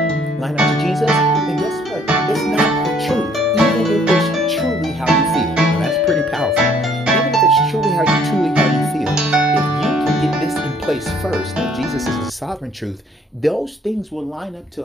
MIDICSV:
0, 0, Header, 1, 5, 480
1, 0, Start_track
1, 0, Key_signature, 2, "major"
1, 0, Tempo, 498753
1, 83, Time_signature, 3, 2, 24, 8
1, 11834, End_track
2, 0, Start_track
2, 0, Title_t, "Resonator guitar played with a steel bar"
2, 0, Program_c, 0, 25
2, 0, Note_on_c, 0, 76, 101
2, 301, Note_off_c, 0, 76, 0
2, 1034, Note_on_c, 0, 69, 89
2, 1285, Note_off_c, 0, 69, 0
2, 1300, Note_on_c, 0, 67, 81
2, 1514, Note_off_c, 0, 67, 0
2, 1518, Note_on_c, 0, 66, 81
2, 1767, Note_off_c, 0, 66, 0
2, 1783, Note_on_c, 0, 67, 83
2, 1999, Note_off_c, 0, 67, 0
2, 2000, Note_on_c, 0, 69, 75
2, 2248, Note_off_c, 0, 69, 0
2, 2262, Note_on_c, 0, 70, 97
2, 2478, Note_off_c, 0, 70, 0
2, 2487, Note_on_c, 0, 69, 78
2, 2732, Note_off_c, 0, 69, 0
2, 2741, Note_on_c, 0, 71, 95
2, 2958, Note_off_c, 0, 71, 0
2, 2971, Note_on_c, 0, 73, 83
2, 3214, Note_off_c, 0, 73, 0
2, 3219, Note_on_c, 0, 74, 96
2, 3437, Note_off_c, 0, 74, 0
2, 3440, Note_on_c, 0, 73, 93
2, 3689, Note_off_c, 0, 73, 0
2, 3706, Note_on_c, 0, 71, 88
2, 3919, Note_on_c, 0, 73, 84
2, 3921, Note_off_c, 0, 71, 0
2, 4168, Note_off_c, 0, 73, 0
2, 4174, Note_on_c, 0, 74, 93
2, 4395, Note_off_c, 0, 74, 0
2, 4401, Note_on_c, 0, 76, 80
2, 4650, Note_off_c, 0, 76, 0
2, 4654, Note_on_c, 0, 79, 91
2, 4875, Note_off_c, 0, 79, 0
2, 4883, Note_on_c, 0, 81, 106
2, 5131, Note_off_c, 0, 81, 0
2, 5137, Note_on_c, 0, 78, 87
2, 5352, Note_off_c, 0, 78, 0
2, 5356, Note_on_c, 0, 76, 84
2, 5607, Note_off_c, 0, 76, 0
2, 5619, Note_on_c, 0, 74, 89
2, 5838, Note_off_c, 0, 74, 0
2, 5844, Note_on_c, 0, 73, 80
2, 6091, Note_off_c, 0, 73, 0
2, 6106, Note_on_c, 0, 74, 90
2, 6321, Note_off_c, 0, 74, 0
2, 6327, Note_on_c, 0, 76, 93
2, 6573, Note_off_c, 0, 76, 0
2, 6578, Note_on_c, 0, 77, 111
2, 6798, Note_off_c, 0, 77, 0
2, 6807, Note_on_c, 0, 76, 91
2, 7053, Note_off_c, 0, 76, 0
2, 7059, Note_on_c, 0, 81, 118
2, 7278, Note_off_c, 0, 81, 0
2, 7281, Note_on_c, 0, 78, 75
2, 7531, Note_off_c, 0, 78, 0
2, 7535, Note_on_c, 0, 81, 95
2, 7672, Note_off_c, 0, 81, 0
2, 11834, End_track
3, 0, Start_track
3, 0, Title_t, "Mandolin"
3, 0, Program_c, 1, 25
3, 556, Note_on_c, 1, 57, 89
3, 560, Note_on_c, 1, 66, 90
3, 565, Note_on_c, 1, 74, 84
3, 567, Note_on_c, 1, 81, 96
3, 652, Note_off_c, 1, 57, 0
3, 654, Note_off_c, 1, 66, 0
3, 656, Note_off_c, 1, 74, 0
3, 657, Note_off_c, 1, 81, 0
3, 1035, Note_on_c, 1, 57, 98
3, 1038, Note_on_c, 1, 66, 96
3, 1044, Note_on_c, 1, 74, 91
3, 1046, Note_on_c, 1, 81, 90
3, 1131, Note_off_c, 1, 57, 0
3, 1133, Note_off_c, 1, 66, 0
3, 1136, Note_off_c, 1, 74, 0
3, 1136, Note_off_c, 1, 81, 0
3, 2000, Note_on_c, 1, 57, 86
3, 2003, Note_on_c, 1, 66, 87
3, 2006, Note_on_c, 1, 74, 96
3, 2011, Note_on_c, 1, 81, 88
3, 2093, Note_off_c, 1, 57, 0
3, 2095, Note_off_c, 1, 66, 0
3, 2097, Note_off_c, 1, 74, 0
3, 2099, Note_off_c, 1, 81, 0
3, 2476, Note_on_c, 1, 57, 83
3, 2480, Note_on_c, 1, 66, 92
3, 2485, Note_on_c, 1, 74, 84
3, 2488, Note_on_c, 1, 81, 94
3, 2572, Note_off_c, 1, 57, 0
3, 2574, Note_off_c, 1, 66, 0
3, 2576, Note_off_c, 1, 74, 0
3, 2578, Note_off_c, 1, 81, 0
3, 3439, Note_on_c, 1, 57, 83
3, 3443, Note_on_c, 1, 64, 77
3, 3444, Note_on_c, 1, 73, 84
3, 3449, Note_on_c, 1, 81, 82
3, 3533, Note_off_c, 1, 57, 0
3, 3536, Note_off_c, 1, 64, 0
3, 3536, Note_off_c, 1, 73, 0
3, 3538, Note_off_c, 1, 81, 0
3, 3916, Note_on_c, 1, 57, 82
3, 3920, Note_on_c, 1, 64, 80
3, 3923, Note_on_c, 1, 73, 84
3, 3925, Note_on_c, 1, 81, 94
3, 4012, Note_off_c, 1, 57, 0
3, 4014, Note_off_c, 1, 64, 0
3, 4015, Note_off_c, 1, 73, 0
3, 4017, Note_off_c, 1, 81, 0
3, 4873, Note_on_c, 1, 57, 89
3, 4879, Note_on_c, 1, 64, 85
3, 4881, Note_on_c, 1, 73, 77
3, 4884, Note_on_c, 1, 81, 85
3, 4971, Note_off_c, 1, 57, 0
3, 4974, Note_off_c, 1, 64, 0
3, 4975, Note_off_c, 1, 73, 0
3, 4976, Note_off_c, 1, 81, 0
3, 5354, Note_on_c, 1, 57, 82
3, 5358, Note_on_c, 1, 64, 95
3, 5362, Note_on_c, 1, 73, 93
3, 5366, Note_on_c, 1, 81, 97
3, 5452, Note_off_c, 1, 57, 0
3, 5454, Note_off_c, 1, 64, 0
3, 5456, Note_off_c, 1, 73, 0
3, 5458, Note_off_c, 1, 81, 0
3, 6316, Note_on_c, 1, 57, 88
3, 6319, Note_on_c, 1, 64, 86
3, 6323, Note_on_c, 1, 73, 95
3, 6325, Note_on_c, 1, 81, 98
3, 6413, Note_off_c, 1, 57, 0
3, 6414, Note_off_c, 1, 64, 0
3, 6416, Note_off_c, 1, 73, 0
3, 6417, Note_off_c, 1, 81, 0
3, 6796, Note_on_c, 1, 57, 88
3, 6798, Note_on_c, 1, 64, 87
3, 6804, Note_on_c, 1, 73, 99
3, 6806, Note_on_c, 1, 81, 110
3, 6893, Note_off_c, 1, 57, 0
3, 6894, Note_off_c, 1, 64, 0
3, 6897, Note_off_c, 1, 73, 0
3, 6898, Note_off_c, 1, 81, 0
3, 7758, Note_on_c, 1, 57, 77
3, 7761, Note_on_c, 1, 66, 84
3, 7765, Note_on_c, 1, 74, 89
3, 7767, Note_on_c, 1, 81, 93
3, 7855, Note_off_c, 1, 57, 0
3, 7856, Note_off_c, 1, 66, 0
3, 7858, Note_off_c, 1, 74, 0
3, 7859, Note_off_c, 1, 81, 0
3, 8234, Note_on_c, 1, 57, 74
3, 8239, Note_on_c, 1, 66, 77
3, 8243, Note_on_c, 1, 74, 92
3, 8246, Note_on_c, 1, 81, 97
3, 8332, Note_off_c, 1, 57, 0
3, 8335, Note_off_c, 1, 66, 0
3, 8337, Note_off_c, 1, 74, 0
3, 8339, Note_off_c, 1, 81, 0
3, 8976, Note_on_c, 1, 78, 83
3, 9197, Note_off_c, 1, 78, 0
3, 9202, Note_on_c, 1, 74, 64
3, 9901, Note_off_c, 1, 74, 0
3, 11834, End_track
4, 0, Start_track
4, 0, Title_t, "Five-string banjo"
4, 0, Program_c, 2, 105
4, 568, Note_on_c, 2, 57, 62
4, 573, Note_on_c, 2, 62, 67
4, 574, Note_off_c, 2, 62, 0
4, 574, Note_on_c, 2, 62, 64
4, 678, Note_off_c, 2, 57, 0
4, 681, Note_off_c, 2, 62, 0
4, 1048, Note_on_c, 2, 57, 63
4, 1053, Note_on_c, 2, 62, 66
4, 1056, Note_off_c, 2, 62, 0
4, 1056, Note_on_c, 2, 62, 67
4, 1158, Note_off_c, 2, 57, 0
4, 1161, Note_off_c, 2, 62, 0
4, 2008, Note_on_c, 2, 57, 59
4, 2015, Note_on_c, 2, 62, 62
4, 2035, Note_off_c, 2, 62, 0
4, 2118, Note_off_c, 2, 57, 0
4, 2492, Note_on_c, 2, 57, 65
4, 2497, Note_on_c, 2, 62, 65
4, 2498, Note_off_c, 2, 62, 0
4, 2498, Note_on_c, 2, 62, 60
4, 2600, Note_off_c, 2, 57, 0
4, 2602, Note_off_c, 2, 62, 0
4, 3453, Note_on_c, 2, 57, 63
4, 3459, Note_on_c, 2, 61, 66
4, 3460, Note_on_c, 2, 64, 63
4, 3561, Note_off_c, 2, 57, 0
4, 3562, Note_off_c, 2, 61, 0
4, 3564, Note_off_c, 2, 64, 0
4, 3933, Note_on_c, 2, 57, 62
4, 3938, Note_on_c, 2, 64, 59
4, 3939, Note_on_c, 2, 61, 64
4, 4041, Note_off_c, 2, 57, 0
4, 4042, Note_off_c, 2, 61, 0
4, 4043, Note_off_c, 2, 64, 0
4, 4890, Note_on_c, 2, 57, 62
4, 4894, Note_on_c, 2, 61, 63
4, 4896, Note_on_c, 2, 64, 62
4, 4999, Note_off_c, 2, 57, 0
4, 5000, Note_off_c, 2, 61, 0
4, 5002, Note_off_c, 2, 64, 0
4, 5368, Note_on_c, 2, 57, 63
4, 5375, Note_on_c, 2, 61, 67
4, 5375, Note_on_c, 2, 64, 68
4, 5478, Note_off_c, 2, 57, 0
4, 5480, Note_off_c, 2, 61, 0
4, 5482, Note_off_c, 2, 64, 0
4, 6328, Note_on_c, 2, 57, 58
4, 6332, Note_on_c, 2, 61, 60
4, 6335, Note_on_c, 2, 64, 62
4, 6439, Note_off_c, 2, 57, 0
4, 6441, Note_off_c, 2, 61, 0
4, 6441, Note_off_c, 2, 64, 0
4, 6807, Note_on_c, 2, 57, 63
4, 6814, Note_on_c, 2, 61, 66
4, 6819, Note_on_c, 2, 64, 64
4, 6919, Note_off_c, 2, 57, 0
4, 6921, Note_off_c, 2, 61, 0
4, 6921, Note_off_c, 2, 64, 0
4, 7774, Note_on_c, 2, 57, 63
4, 7778, Note_on_c, 2, 62, 59
4, 7782, Note_off_c, 2, 62, 0
4, 7782, Note_on_c, 2, 62, 62
4, 7882, Note_off_c, 2, 57, 0
4, 7886, Note_off_c, 2, 62, 0
4, 8252, Note_on_c, 2, 57, 67
4, 8257, Note_on_c, 2, 62, 58
4, 8258, Note_off_c, 2, 62, 0
4, 8258, Note_on_c, 2, 62, 63
4, 8362, Note_off_c, 2, 57, 0
4, 8364, Note_off_c, 2, 62, 0
4, 8723, Note_on_c, 2, 55, 74
4, 8826, Note_off_c, 2, 55, 0
4, 8826, Note_on_c, 2, 57, 81
4, 8981, Note_on_c, 2, 62, 67
4, 9196, Note_off_c, 2, 62, 0
4, 9205, Note_off_c, 2, 57, 0
4, 9208, Note_on_c, 2, 62, 58
4, 9459, Note_on_c, 2, 57, 67
4, 9675, Note_off_c, 2, 62, 0
4, 9687, Note_on_c, 2, 62, 63
4, 9929, Note_off_c, 2, 62, 0
4, 9941, Note_on_c, 2, 62, 61
4, 10153, Note_off_c, 2, 62, 0
4, 10164, Note_on_c, 2, 62, 65
4, 10405, Note_off_c, 2, 62, 0
4, 10417, Note_on_c, 2, 62, 65
4, 10633, Note_off_c, 2, 62, 0
4, 10645, Note_on_c, 2, 62, 58
4, 10806, Note_off_c, 2, 57, 0
4, 10893, Note_off_c, 2, 62, 0
4, 10905, Note_on_c, 2, 62, 63
4, 11127, Note_on_c, 2, 57, 64
4, 11373, Note_off_c, 2, 62, 0
4, 11385, Note_on_c, 2, 62, 59
4, 11608, Note_off_c, 2, 62, 0
4, 11609, Note_on_c, 2, 61, 61
4, 11834, Note_off_c, 2, 57, 0
4, 11834, Note_off_c, 2, 61, 0
4, 11834, End_track
5, 0, Start_track
5, 0, Title_t, "Steel-string acoustic guitar"
5, 0, Program_c, 3, 25
5, 90, Note_on_c, 3, 50, 94
5, 550, Note_off_c, 3, 50, 0
5, 562, Note_on_c, 3, 50, 99
5, 569, Note_on_c, 3, 57, 100
5, 578, Note_on_c, 3, 62, 97
5, 579, Note_on_c, 3, 66, 106
5, 1019, Note_off_c, 3, 50, 0
5, 1023, Note_off_c, 3, 57, 0
5, 1028, Note_off_c, 3, 62, 0
5, 1028, Note_off_c, 3, 66, 0
5, 1033, Note_on_c, 3, 50, 79
5, 1042, Note_on_c, 3, 57, 96
5, 1052, Note_on_c, 3, 62, 86
5, 1058, Note_on_c, 3, 66, 102
5, 1282, Note_off_c, 3, 50, 0
5, 1284, Note_off_c, 3, 66, 0
5, 1286, Note_off_c, 3, 57, 0
5, 1292, Note_off_c, 3, 62, 0
5, 1295, Note_on_c, 3, 66, 61
5, 1315, Note_on_c, 3, 62, 50
5, 1512, Note_off_c, 3, 66, 0
5, 1521, Note_on_c, 3, 45, 88
5, 1522, Note_off_c, 3, 62, 0
5, 1998, Note_on_c, 3, 50, 88
5, 2007, Note_on_c, 3, 57, 90
5, 2012, Note_on_c, 3, 62, 103
5, 2018, Note_on_c, 3, 66, 102
5, 2237, Note_off_c, 3, 66, 0
5, 2245, Note_off_c, 3, 50, 0
5, 2249, Note_off_c, 3, 57, 0
5, 2249, Note_on_c, 3, 66, 58
5, 2251, Note_off_c, 3, 62, 0
5, 2272, Note_on_c, 3, 62, 50
5, 2437, Note_off_c, 3, 45, 0
5, 2469, Note_off_c, 3, 66, 0
5, 2477, Note_on_c, 3, 50, 77
5, 2481, Note_off_c, 3, 62, 0
5, 2484, Note_on_c, 3, 57, 98
5, 2492, Note_on_c, 3, 62, 82
5, 2498, Note_on_c, 3, 66, 84
5, 2937, Note_off_c, 3, 50, 0
5, 2941, Note_off_c, 3, 57, 0
5, 2945, Note_off_c, 3, 62, 0
5, 2948, Note_off_c, 3, 66, 0
5, 2964, Note_on_c, 3, 45, 89
5, 3439, Note_on_c, 3, 52, 91
5, 3449, Note_on_c, 3, 57, 93
5, 3455, Note_on_c, 3, 61, 91
5, 3461, Note_on_c, 3, 64, 105
5, 3879, Note_off_c, 3, 45, 0
5, 3899, Note_off_c, 3, 52, 0
5, 3904, Note_off_c, 3, 57, 0
5, 3906, Note_off_c, 3, 61, 0
5, 3910, Note_off_c, 3, 64, 0
5, 3919, Note_on_c, 3, 52, 86
5, 3929, Note_on_c, 3, 57, 87
5, 3934, Note_on_c, 3, 61, 84
5, 3940, Note_on_c, 3, 64, 91
5, 4157, Note_off_c, 3, 64, 0
5, 4166, Note_off_c, 3, 52, 0
5, 4168, Note_on_c, 3, 64, 53
5, 4171, Note_off_c, 3, 57, 0
5, 4173, Note_off_c, 3, 61, 0
5, 4191, Note_on_c, 3, 61, 48
5, 4390, Note_off_c, 3, 64, 0
5, 4401, Note_off_c, 3, 61, 0
5, 4406, Note_on_c, 3, 40, 88
5, 4876, Note_on_c, 3, 52, 84
5, 4888, Note_on_c, 3, 57, 94
5, 4894, Note_on_c, 3, 61, 106
5, 4900, Note_on_c, 3, 64, 88
5, 5119, Note_off_c, 3, 64, 0
5, 5125, Note_off_c, 3, 52, 0
5, 5131, Note_off_c, 3, 57, 0
5, 5131, Note_on_c, 3, 64, 53
5, 5133, Note_off_c, 3, 61, 0
5, 5153, Note_on_c, 3, 61, 46
5, 5320, Note_off_c, 3, 40, 0
5, 5351, Note_off_c, 3, 64, 0
5, 5362, Note_off_c, 3, 61, 0
5, 5362, Note_on_c, 3, 52, 85
5, 5367, Note_on_c, 3, 57, 86
5, 5374, Note_on_c, 3, 61, 98
5, 5378, Note_on_c, 3, 64, 97
5, 5604, Note_off_c, 3, 64, 0
5, 5608, Note_off_c, 3, 52, 0
5, 5610, Note_off_c, 3, 57, 0
5, 5614, Note_off_c, 3, 61, 0
5, 5616, Note_on_c, 3, 64, 56
5, 5638, Note_on_c, 3, 61, 51
5, 5834, Note_off_c, 3, 64, 0
5, 5845, Note_off_c, 3, 61, 0
5, 5845, Note_on_c, 3, 45, 91
5, 6323, Note_on_c, 3, 47, 96
5, 6760, Note_off_c, 3, 45, 0
5, 6782, Note_off_c, 3, 47, 0
5, 6799, Note_on_c, 3, 49, 89
5, 7260, Note_off_c, 3, 49, 0
5, 7281, Note_on_c, 3, 50, 87
5, 7743, Note_off_c, 3, 50, 0
5, 7754, Note_on_c, 3, 50, 88
5, 7764, Note_on_c, 3, 57, 96
5, 7771, Note_on_c, 3, 62, 87
5, 7779, Note_on_c, 3, 66, 89
5, 7998, Note_off_c, 3, 66, 0
5, 8005, Note_off_c, 3, 50, 0
5, 8009, Note_off_c, 3, 57, 0
5, 8010, Note_on_c, 3, 66, 58
5, 8013, Note_off_c, 3, 62, 0
5, 8031, Note_on_c, 3, 62, 49
5, 8231, Note_off_c, 3, 66, 0
5, 8237, Note_on_c, 3, 50, 77
5, 8239, Note_off_c, 3, 62, 0
5, 8244, Note_on_c, 3, 57, 88
5, 8250, Note_on_c, 3, 62, 88
5, 8257, Note_on_c, 3, 66, 101
5, 8483, Note_off_c, 3, 66, 0
5, 8486, Note_off_c, 3, 50, 0
5, 8490, Note_off_c, 3, 57, 0
5, 8493, Note_off_c, 3, 62, 0
5, 8494, Note_on_c, 3, 66, 60
5, 8514, Note_on_c, 3, 62, 46
5, 8714, Note_off_c, 3, 66, 0
5, 8724, Note_off_c, 3, 62, 0
5, 8727, Note_on_c, 3, 50, 90
5, 9193, Note_off_c, 3, 50, 0
5, 9204, Note_on_c, 3, 50, 90
5, 9209, Note_on_c, 3, 57, 92
5, 9218, Note_on_c, 3, 62, 98
5, 9225, Note_on_c, 3, 66, 101
5, 9445, Note_off_c, 3, 66, 0
5, 9450, Note_off_c, 3, 50, 0
5, 9453, Note_off_c, 3, 57, 0
5, 9456, Note_on_c, 3, 66, 66
5, 9457, Note_off_c, 3, 62, 0
5, 9478, Note_on_c, 3, 62, 51
5, 9675, Note_off_c, 3, 66, 0
5, 9680, Note_on_c, 3, 50, 84
5, 9683, Note_off_c, 3, 62, 0
5, 9691, Note_on_c, 3, 57, 87
5, 9695, Note_on_c, 3, 62, 98
5, 9700, Note_on_c, 3, 66, 93
5, 9923, Note_off_c, 3, 66, 0
5, 9928, Note_off_c, 3, 50, 0
5, 9933, Note_off_c, 3, 57, 0
5, 9935, Note_off_c, 3, 62, 0
5, 9935, Note_on_c, 3, 66, 59
5, 9957, Note_on_c, 3, 62, 55
5, 10154, Note_off_c, 3, 66, 0
5, 10166, Note_off_c, 3, 62, 0
5, 10170, Note_on_c, 3, 45, 88
5, 10646, Note_on_c, 3, 42, 91
5, 11083, Note_off_c, 3, 45, 0
5, 11104, Note_off_c, 3, 42, 0
5, 11127, Note_on_c, 3, 47, 89
5, 11585, Note_off_c, 3, 47, 0
5, 11606, Note_on_c, 3, 45, 95
5, 11834, Note_off_c, 3, 45, 0
5, 11834, End_track
0, 0, End_of_file